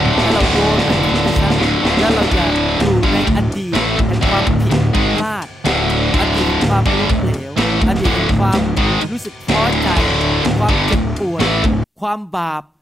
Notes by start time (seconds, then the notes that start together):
Already playing: D1 D2 A2 D3
0.06 mid tom
0.14 D1 D2 A2 D3, snare
0.30 snare
0.37 D1 D2 A2 D3, kick, crash
0.42 snare
0.54 snare
0.78 snare
0.88 F1, snare
1.11 D1, snare
1.26 snare
1.36 D1, kick
1.50 snare
1.58 D2 A2 D3, snare
1.82 D1 D2 A2 D3, snare
1.97 snare
2.07 D1, snare
2.21 snare
2.31 D1 D2 A2 D3, kick, ride
2.56 ride
2.79 D1 D2 A2, snare, ride
3.03 G1 G2 D3 G3, kick, ride
3.26 D1 D2 A2, kick, ride
3.52 ride
3.73 A1 A2 E3 A3, snare, ride
3.97 D1 D2 A2, kick, ride
4.12 snare
4.21 D1 D2 A2 D3, kick, ride
4.46 D1 D2 A2, kick, ride
4.69 D1 D2 A2, snare, ride
4.93 G#1 G#2 D#3 G#3, kick, ride
5.18 muted distorted electric guitar stroke, muted fingered electric bass stroke, ride
5.42 ride
5.65 D1 D2 A2 D3, snare, ride
5.90 ride
6.13 D1 D2 A2 D3, kick, ride
6.38 snare, ride
6.61 D1 D2 A2, snare, ride
6.86 G1 G2 D3 G3, kick, ride
7.10 D1 D2 A2, kick, ride
7.34 ride
7.57 A1 A2 E3 A3, snare, ride
7.81 D1 D2 A2, kick, ride
7.95 snare
8.04 D1 D2 A2 D3, kick, ride
8.29 D1 D2 A2, kick, snare, ride
8.52 D1 D2 A2, snare, ride
8.76 G#1 G#2 D#3 G#3, kick, ride
9.01 muted distorted electric guitar stroke, muted fingered electric bass stroke, ride
9.25 ride
9.48 D1 D2 A2 D3, snare, ride
9.72 ride
9.86 snare
9.96 D1 D2 A2 D3, kick, crash
10.21 ride
10.44 D1 D2 A2, snare, ride
10.69 G1 G2 D3 G3, kick, ride
10.92 D1 D2 A2, kick, ride
11.16 ride
11.39 A1 A2 E3 A3, snare, ride
11.64 D1 D2 A2, kick, ride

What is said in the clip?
ให้เราโยนมันทิ้งไปซะและเราอย่าอยู่ในอดีตแห่งความผิดพลาดอดีตแห่งความล้มเหลวอดีตแห่งความรู้สึกท้อใจความเจ็บปวดความบาป